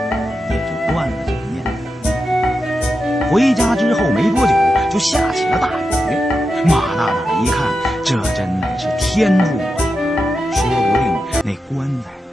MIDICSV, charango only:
0, 0, Header, 1, 2, 480
1, 0, Start_track
1, 0, Key_signature, 1, "minor"
1, 0, Tempo, 774194
1, 308, Time_signature, 2, 2, 24, 8
1, 7074, End_track
2, 0, Start_track
2, 0, Title_t, "Charango"
2, 0, Program_c, 0, 24
2, 0, Note_on_c, 0, 74, 66
2, 0, Note_on_c, 0, 78, 82
2, 65, Note_off_c, 0, 74, 0
2, 66, Note_on_c, 0, 69, 51
2, 68, Note_off_c, 0, 78, 0
2, 72, Note_on_c, 0, 74, 59
2, 76, Note_on_c, 0, 78, 62
2, 180, Note_off_c, 0, 78, 0
2, 187, Note_off_c, 0, 69, 0
2, 187, Note_on_c, 0, 78, 45
2, 190, Note_off_c, 0, 74, 0
2, 198, Note_on_c, 0, 74, 41
2, 308, Note_off_c, 0, 78, 0
2, 310, Note_on_c, 0, 67, 73
2, 310, Note_on_c, 0, 76, 63
2, 311, Note_on_c, 0, 64, 75
2, 312, Note_off_c, 0, 74, 0
2, 315, Note_on_c, 0, 71, 77
2, 316, Note_on_c, 0, 79, 82
2, 540, Note_off_c, 0, 76, 0
2, 544, Note_off_c, 0, 64, 0
2, 546, Note_off_c, 0, 71, 0
2, 546, Note_off_c, 0, 79, 0
2, 548, Note_on_c, 0, 76, 54
2, 549, Note_off_c, 0, 67, 0
2, 551, Note_on_c, 0, 64, 55
2, 553, Note_on_c, 0, 79, 56
2, 554, Note_on_c, 0, 71, 56
2, 659, Note_off_c, 0, 79, 0
2, 662, Note_off_c, 0, 71, 0
2, 666, Note_off_c, 0, 64, 0
2, 667, Note_on_c, 0, 79, 42
2, 668, Note_off_c, 0, 76, 0
2, 669, Note_on_c, 0, 71, 42
2, 673, Note_on_c, 0, 64, 37
2, 784, Note_off_c, 0, 71, 0
2, 784, Note_off_c, 0, 79, 0
2, 786, Note_off_c, 0, 64, 0
2, 788, Note_on_c, 0, 67, 81
2, 791, Note_on_c, 0, 76, 70
2, 792, Note_on_c, 0, 71, 84
2, 792, Note_on_c, 0, 79, 89
2, 793, Note_on_c, 0, 64, 89
2, 1024, Note_off_c, 0, 76, 0
2, 1028, Note_off_c, 0, 64, 0
2, 1028, Note_off_c, 0, 67, 0
2, 1030, Note_off_c, 0, 71, 0
2, 1030, Note_off_c, 0, 79, 0
2, 1031, Note_on_c, 0, 76, 56
2, 1036, Note_on_c, 0, 64, 53
2, 1038, Note_on_c, 0, 71, 64
2, 1039, Note_on_c, 0, 79, 57
2, 1140, Note_off_c, 0, 79, 0
2, 1145, Note_off_c, 0, 71, 0
2, 1147, Note_on_c, 0, 79, 46
2, 1150, Note_off_c, 0, 76, 0
2, 1152, Note_off_c, 0, 64, 0
2, 1152, Note_on_c, 0, 71, 49
2, 1161, Note_on_c, 0, 64, 49
2, 1264, Note_off_c, 0, 71, 0
2, 1268, Note_off_c, 0, 79, 0
2, 1269, Note_off_c, 0, 64, 0
2, 1271, Note_on_c, 0, 71, 77
2, 1274, Note_on_c, 0, 75, 81
2, 1275, Note_on_c, 0, 78, 79
2, 1503, Note_off_c, 0, 71, 0
2, 1510, Note_off_c, 0, 75, 0
2, 1511, Note_on_c, 0, 71, 55
2, 1512, Note_off_c, 0, 78, 0
2, 1517, Note_on_c, 0, 75, 57
2, 1520, Note_on_c, 0, 78, 66
2, 1622, Note_off_c, 0, 78, 0
2, 1630, Note_off_c, 0, 71, 0
2, 1630, Note_off_c, 0, 75, 0
2, 1630, Note_on_c, 0, 78, 48
2, 1637, Note_on_c, 0, 75, 41
2, 1745, Note_off_c, 0, 75, 0
2, 1748, Note_on_c, 0, 71, 68
2, 1749, Note_off_c, 0, 78, 0
2, 1752, Note_on_c, 0, 75, 64
2, 1756, Note_on_c, 0, 78, 83
2, 1981, Note_off_c, 0, 71, 0
2, 1985, Note_off_c, 0, 75, 0
2, 1988, Note_off_c, 0, 78, 0
2, 1989, Note_on_c, 0, 71, 57
2, 1992, Note_on_c, 0, 75, 61
2, 1996, Note_on_c, 0, 78, 68
2, 2101, Note_off_c, 0, 78, 0
2, 2108, Note_on_c, 0, 78, 53
2, 2109, Note_off_c, 0, 71, 0
2, 2111, Note_off_c, 0, 75, 0
2, 2118, Note_on_c, 0, 75, 39
2, 2223, Note_off_c, 0, 75, 0
2, 2223, Note_off_c, 0, 78, 0
2, 2223, Note_on_c, 0, 67, 73
2, 2224, Note_on_c, 0, 64, 79
2, 2225, Note_on_c, 0, 79, 71
2, 2226, Note_on_c, 0, 76, 76
2, 2230, Note_on_c, 0, 83, 76
2, 2451, Note_off_c, 0, 79, 0
2, 2455, Note_off_c, 0, 64, 0
2, 2458, Note_off_c, 0, 76, 0
2, 2458, Note_on_c, 0, 79, 59
2, 2461, Note_off_c, 0, 83, 0
2, 2463, Note_on_c, 0, 64, 62
2, 2466, Note_off_c, 0, 67, 0
2, 2466, Note_on_c, 0, 76, 62
2, 2468, Note_on_c, 0, 83, 66
2, 2576, Note_off_c, 0, 83, 0
2, 2580, Note_off_c, 0, 76, 0
2, 2583, Note_on_c, 0, 83, 49
2, 2584, Note_off_c, 0, 64, 0
2, 2584, Note_off_c, 0, 79, 0
2, 2587, Note_on_c, 0, 76, 45
2, 2592, Note_on_c, 0, 64, 42
2, 2694, Note_off_c, 0, 76, 0
2, 2695, Note_off_c, 0, 64, 0
2, 2696, Note_off_c, 0, 83, 0
2, 2700, Note_on_c, 0, 67, 72
2, 2701, Note_on_c, 0, 79, 77
2, 2702, Note_on_c, 0, 76, 77
2, 2703, Note_on_c, 0, 64, 77
2, 2704, Note_on_c, 0, 83, 74
2, 2931, Note_off_c, 0, 79, 0
2, 2933, Note_off_c, 0, 64, 0
2, 2936, Note_off_c, 0, 76, 0
2, 2938, Note_on_c, 0, 79, 59
2, 2939, Note_off_c, 0, 83, 0
2, 2940, Note_on_c, 0, 64, 63
2, 2944, Note_on_c, 0, 76, 66
2, 2945, Note_off_c, 0, 67, 0
2, 2946, Note_on_c, 0, 83, 58
2, 3055, Note_off_c, 0, 83, 0
2, 3062, Note_off_c, 0, 76, 0
2, 3062, Note_on_c, 0, 83, 51
2, 3064, Note_off_c, 0, 79, 0
2, 3065, Note_off_c, 0, 64, 0
2, 3069, Note_on_c, 0, 76, 45
2, 3073, Note_on_c, 0, 64, 42
2, 3180, Note_off_c, 0, 76, 0
2, 3182, Note_on_c, 0, 69, 66
2, 3185, Note_on_c, 0, 74, 75
2, 3186, Note_off_c, 0, 83, 0
2, 3189, Note_on_c, 0, 78, 89
2, 3192, Note_off_c, 0, 64, 0
2, 3417, Note_off_c, 0, 69, 0
2, 3424, Note_off_c, 0, 74, 0
2, 3424, Note_on_c, 0, 69, 58
2, 3426, Note_off_c, 0, 78, 0
2, 3432, Note_on_c, 0, 74, 63
2, 3433, Note_on_c, 0, 78, 62
2, 3533, Note_off_c, 0, 78, 0
2, 3541, Note_on_c, 0, 78, 48
2, 3545, Note_off_c, 0, 74, 0
2, 3547, Note_off_c, 0, 69, 0
2, 3552, Note_on_c, 0, 74, 43
2, 3664, Note_off_c, 0, 74, 0
2, 3665, Note_off_c, 0, 78, 0
2, 3667, Note_on_c, 0, 69, 85
2, 3671, Note_on_c, 0, 74, 74
2, 3672, Note_on_c, 0, 78, 75
2, 3898, Note_off_c, 0, 69, 0
2, 3904, Note_off_c, 0, 74, 0
2, 3906, Note_on_c, 0, 69, 60
2, 3911, Note_off_c, 0, 78, 0
2, 3912, Note_on_c, 0, 74, 57
2, 3917, Note_on_c, 0, 78, 64
2, 4020, Note_off_c, 0, 78, 0
2, 4027, Note_off_c, 0, 74, 0
2, 4028, Note_off_c, 0, 69, 0
2, 4028, Note_on_c, 0, 78, 44
2, 4034, Note_on_c, 0, 74, 41
2, 4149, Note_off_c, 0, 78, 0
2, 4151, Note_on_c, 0, 67, 77
2, 4152, Note_off_c, 0, 74, 0
2, 4153, Note_on_c, 0, 79, 79
2, 4155, Note_on_c, 0, 76, 87
2, 4156, Note_on_c, 0, 64, 76
2, 4158, Note_on_c, 0, 83, 95
2, 4384, Note_off_c, 0, 79, 0
2, 4389, Note_off_c, 0, 64, 0
2, 4390, Note_off_c, 0, 76, 0
2, 4391, Note_off_c, 0, 67, 0
2, 4391, Note_off_c, 0, 83, 0
2, 4391, Note_on_c, 0, 79, 57
2, 4396, Note_on_c, 0, 64, 60
2, 4398, Note_on_c, 0, 76, 67
2, 4398, Note_on_c, 0, 83, 59
2, 4506, Note_off_c, 0, 83, 0
2, 4511, Note_off_c, 0, 79, 0
2, 4513, Note_off_c, 0, 64, 0
2, 4513, Note_off_c, 0, 76, 0
2, 4513, Note_on_c, 0, 83, 54
2, 4520, Note_on_c, 0, 76, 44
2, 4522, Note_on_c, 0, 64, 40
2, 4632, Note_off_c, 0, 64, 0
2, 4632, Note_off_c, 0, 83, 0
2, 4634, Note_on_c, 0, 67, 75
2, 4635, Note_off_c, 0, 76, 0
2, 4637, Note_on_c, 0, 79, 74
2, 4639, Note_on_c, 0, 64, 79
2, 4642, Note_on_c, 0, 83, 80
2, 4643, Note_on_c, 0, 76, 73
2, 4864, Note_off_c, 0, 79, 0
2, 4867, Note_off_c, 0, 64, 0
2, 4872, Note_off_c, 0, 67, 0
2, 4872, Note_on_c, 0, 79, 52
2, 4873, Note_off_c, 0, 76, 0
2, 4875, Note_on_c, 0, 64, 58
2, 4876, Note_off_c, 0, 83, 0
2, 4880, Note_on_c, 0, 76, 54
2, 4883, Note_on_c, 0, 83, 55
2, 4991, Note_off_c, 0, 79, 0
2, 4991, Note_off_c, 0, 83, 0
2, 4992, Note_off_c, 0, 64, 0
2, 4993, Note_off_c, 0, 76, 0
2, 4998, Note_on_c, 0, 83, 59
2, 5000, Note_on_c, 0, 76, 41
2, 5003, Note_on_c, 0, 64, 45
2, 5112, Note_off_c, 0, 64, 0
2, 5114, Note_off_c, 0, 76, 0
2, 5114, Note_off_c, 0, 83, 0
2, 5115, Note_on_c, 0, 71, 84
2, 5117, Note_on_c, 0, 75, 71
2, 5119, Note_on_c, 0, 78, 78
2, 5339, Note_off_c, 0, 71, 0
2, 5343, Note_off_c, 0, 75, 0
2, 5346, Note_on_c, 0, 71, 60
2, 5348, Note_off_c, 0, 78, 0
2, 5351, Note_on_c, 0, 75, 61
2, 5355, Note_on_c, 0, 78, 66
2, 5459, Note_off_c, 0, 78, 0
2, 5466, Note_on_c, 0, 78, 51
2, 5468, Note_off_c, 0, 71, 0
2, 5470, Note_off_c, 0, 75, 0
2, 5478, Note_on_c, 0, 75, 44
2, 5584, Note_off_c, 0, 75, 0
2, 5588, Note_off_c, 0, 78, 0
2, 5591, Note_on_c, 0, 75, 68
2, 5592, Note_on_c, 0, 71, 75
2, 5596, Note_on_c, 0, 78, 74
2, 5822, Note_off_c, 0, 71, 0
2, 5825, Note_off_c, 0, 75, 0
2, 5830, Note_off_c, 0, 78, 0
2, 5830, Note_on_c, 0, 71, 53
2, 5833, Note_on_c, 0, 75, 58
2, 5837, Note_on_c, 0, 78, 54
2, 5943, Note_off_c, 0, 78, 0
2, 5950, Note_off_c, 0, 71, 0
2, 5951, Note_off_c, 0, 75, 0
2, 5951, Note_on_c, 0, 78, 51
2, 5959, Note_on_c, 0, 75, 40
2, 6066, Note_off_c, 0, 78, 0
2, 6068, Note_on_c, 0, 67, 75
2, 6069, Note_off_c, 0, 75, 0
2, 6069, Note_on_c, 0, 79, 74
2, 6071, Note_on_c, 0, 64, 74
2, 6072, Note_on_c, 0, 76, 77
2, 6075, Note_on_c, 0, 83, 82
2, 6301, Note_off_c, 0, 79, 0
2, 6302, Note_off_c, 0, 64, 0
2, 6304, Note_off_c, 0, 76, 0
2, 6308, Note_off_c, 0, 83, 0
2, 6308, Note_on_c, 0, 79, 58
2, 6309, Note_off_c, 0, 67, 0
2, 6309, Note_on_c, 0, 64, 57
2, 6311, Note_on_c, 0, 76, 57
2, 6315, Note_on_c, 0, 83, 61
2, 6425, Note_off_c, 0, 83, 0
2, 6429, Note_off_c, 0, 64, 0
2, 6429, Note_off_c, 0, 79, 0
2, 6431, Note_off_c, 0, 76, 0
2, 6433, Note_on_c, 0, 83, 54
2, 6437, Note_on_c, 0, 76, 45
2, 6440, Note_on_c, 0, 64, 41
2, 6547, Note_off_c, 0, 64, 0
2, 6549, Note_off_c, 0, 76, 0
2, 6551, Note_off_c, 0, 83, 0
2, 6554, Note_on_c, 0, 67, 67
2, 6555, Note_on_c, 0, 64, 79
2, 6555, Note_on_c, 0, 79, 69
2, 6557, Note_on_c, 0, 76, 80
2, 6558, Note_on_c, 0, 83, 76
2, 6787, Note_off_c, 0, 79, 0
2, 6790, Note_off_c, 0, 64, 0
2, 6792, Note_off_c, 0, 67, 0
2, 6793, Note_off_c, 0, 76, 0
2, 6794, Note_off_c, 0, 83, 0
2, 6794, Note_on_c, 0, 79, 49
2, 6797, Note_on_c, 0, 64, 62
2, 6801, Note_on_c, 0, 76, 59
2, 6802, Note_on_c, 0, 83, 61
2, 6903, Note_off_c, 0, 83, 0
2, 6908, Note_off_c, 0, 76, 0
2, 6910, Note_on_c, 0, 83, 53
2, 6912, Note_off_c, 0, 79, 0
2, 6913, Note_off_c, 0, 64, 0
2, 6916, Note_on_c, 0, 76, 51
2, 6921, Note_on_c, 0, 64, 38
2, 7028, Note_off_c, 0, 76, 0
2, 7030, Note_off_c, 0, 83, 0
2, 7031, Note_on_c, 0, 69, 75
2, 7032, Note_on_c, 0, 74, 82
2, 7036, Note_off_c, 0, 64, 0
2, 7036, Note_on_c, 0, 78, 88
2, 7074, Note_off_c, 0, 69, 0
2, 7074, Note_off_c, 0, 74, 0
2, 7074, Note_off_c, 0, 78, 0
2, 7074, End_track
0, 0, End_of_file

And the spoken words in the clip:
也就断了这个念头。回家之后没多久，就下起了大雨。马大胆儿一看，这真乃是天助我也，说不定那棺材